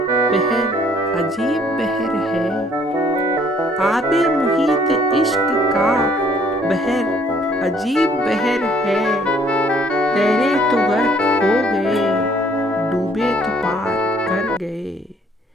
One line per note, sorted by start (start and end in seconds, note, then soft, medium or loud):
0.08 0.65 B2 medium
0.08 0.30 B3 soft
0.08 0.29 B4 medium
0.08 0.74 D5 medium
0.08 0.31 F#5 soft
0.29 0.52 D4 soft
0.29 0.53 F#4 medium
0.29 0.53 D5 soft
0.50 0.72 B3 soft
0.50 0.72 B4 medium
0.50 0.73 F#5 soft
0.72 1.30 G2 medium
0.72 0.95 E4 soft
0.72 0.82 A4 medium
0.72 1.38 E5 medium
0.72 0.96 E5 soft
0.94 1.17 D4 soft
0.94 1.16 G4 medium
0.94 1.18 D5 soft
1.16 1.37 E4 soft
1.16 1.26 G4 medium
1.16 1.38 E5 soft
1.37 1.96 A2 soft
1.37 1.61 E4 soft
1.37 2.47 E4 medium
1.37 1.99 C#5 soft
1.37 1.62 E5 soft
1.59 1.83 C#4 soft
1.59 1.83 C#5 soft
1.82 2.05 E4 soft
1.82 2.06 E5 soft
2.03 2.63 A2 soft
2.03 2.26 C#4 soft
2.03 2.26 C#5 soft
2.03 2.28 E5 soft
2.26 2.51 E4 soft
2.26 2.49 C#5 soft
2.26 2.50 E5 soft
2.48 2.70 C#4 soft
2.48 2.70 C#5 soft
2.48 2.60 F#5 soft
2.71 2.92 D3 soft
2.71 3.39 D4 soft
2.71 2.81 A4 medium
2.71 3.39 F#5 soft
2.93 3.16 E3 medium
2.93 3.14 F#4 medium
3.15 3.36 F#3 soft
3.15 3.39 B4 medium
3.37 3.46 D3 medium
3.37 4.02 F#4 soft
3.37 3.70 A4 medium
3.37 3.79 D5 soft
3.37 3.98 F#5 medium
3.58 3.68 E3 soft
3.71 3.80 A4 medium
3.80 3.90 D3 soft
3.80 3.90 C#5 medium
4.02 4.24 C#3 medium
4.02 4.69 E4 soft
4.02 4.23 B4 medium
4.02 4.69 E5 soft
4.02 4.66 E5 medium
4.23 4.48 D3 medium
4.23 4.33 A4 medium
4.45 4.67 E3 medium
4.45 4.55 G4 medium
4.67 4.77 D3 medium
4.67 6.63 D4 medium
4.67 5.30 F#4 medium
4.67 4.77 D5 medium
4.67 5.34 F#5 soft
4.89 4.99 B2 medium
4.89 5.10 F#5 medium
5.10 5.31 A2 medium
5.10 5.20 D5 soft
5.31 5.41 G2 medium
5.31 5.52 B4 medium
5.31 5.98 E5 medium
5.31 6.61 G5 soft
5.52 5.74 F#2 medium
5.52 5.73 G4 medium
5.74 5.96 E2 soft
5.74 5.97 C#5 medium
5.96 6.07 D2 medium
5.96 6.19 B4 medium
5.96 6.61 D5 medium
6.18 6.39 F#2 soft
6.18 6.39 G4 medium
6.39 6.61 G2 soft
6.39 6.61 F#4 medium
6.61 6.72 A2 soft
6.61 7.73 C#4 soft
6.61 7.71 E4 medium
6.61 7.23 C#5 soft
6.61 7.71 E5 soft
6.84 6.94 G2 soft
7.06 7.16 F#2 soft
7.28 7.38 E2 soft
7.28 7.49 E5 soft
7.51 7.73 F#2 soft
7.51 7.62 C#5 soft
7.73 7.83 G2 soft
7.73 7.84 F#5 soft
7.95 8.54 D3 soft
7.95 8.63 D4 soft
7.95 8.18 F#4 soft
7.95 8.06 A4 medium
7.95 8.16 A5 medium
8.18 8.39 F#4 soft
8.18 8.41 F#4 medium
8.18 8.24 F#5 soft
8.39 8.60 F#4 soft
8.39 8.63 B4 medium
8.39 8.46 B5 medium
8.61 9.18 D3 medium
8.61 8.82 F#4 soft
8.61 9.26 F#4 medium
8.61 8.93 A4 medium
8.61 8.93 A5 soft
8.82 9.04 F#4 soft
8.93 8.99 A4 medium
8.93 9.06 A5 medium
9.04 9.25 F#4 soft
9.04 9.14 C#5 medium
9.04 9.26 C#6 medium
9.26 9.82 C#3 medium
9.26 9.92 E4 medium
9.26 9.47 G4 soft
9.26 9.35 B4 medium
9.26 9.32 B5 medium
9.47 9.68 G4 soft
9.47 9.68 A4 medium
9.47 9.67 A5 medium
9.68 9.89 G4 medium
9.68 9.90 G4 soft
9.68 9.74 G5 medium
9.90 10.47 D3 medium
9.90 10.11 D4 medium
9.90 10.56 F#4 medium
9.90 10.11 F#4 soft
9.90 10.55 F#5 medium
10.11 10.34 B3 medium
10.11 10.33 F#4 medium
10.33 10.53 C#4 medium
10.33 10.54 F#4 soft
10.54 11.11 B2 medium
10.54 11.17 D4 medium
10.54 10.76 D4 medium
10.54 10.76 B4 medium
10.54 10.77 B5 medium
10.76 10.97 D4 soft
10.76 10.86 F#4 medium
10.76 10.99 F#5 medium
10.97 11.18 D4 soft
10.97 11.18 B4 medium
10.97 11.21 B5 medium
11.19 11.77 G2 medium
11.19 11.40 D4 soft
11.19 11.87 E4 medium
11.19 11.40 A4 medium
11.19 11.43 A5 medium
11.40 11.62 D4 soft
11.40 11.62 G4 medium
11.40 11.63 G5 medium
11.62 11.84 D4 soft
11.62 11.72 G4 medium
11.62 11.84 G5 medium
11.84 12.44 A2 medium
11.84 12.07 C#4 soft
11.84 12.86 C#4 soft
11.84 12.95 E4 medium
11.84 12.95 E5 medium
12.08 12.29 C#4 soft
12.30 12.52 C#4 soft
12.52 13.12 A2 soft
12.52 12.74 C#4 soft
12.76 12.97 C#4 soft
12.98 13.19 C#4 soft
13.19 13.74 D2 soft
13.19 13.43 A4 medium
13.19 13.42 A5 medium
13.40 13.62 F#4 medium
13.40 13.62 F#5 soft
13.63 13.71 F#3 soft
13.63 13.72 B4 medium
13.63 13.86 B5 medium
13.84 14.38 A2 soft
13.84 14.45 F#4 medium
13.84 14.16 A4 medium
13.84 14.16 A5 soft
14.16 14.29 A4 medium
14.16 14.21 A5 medium
14.27 14.35 F#3 soft
14.27 14.50 C#5 medium
14.27 14.33 C#6 medium
14.48 14.57 C#2 medium
14.48 14.57 E4 medium
14.48 14.57 B4 medium
14.48 14.55 B5 medium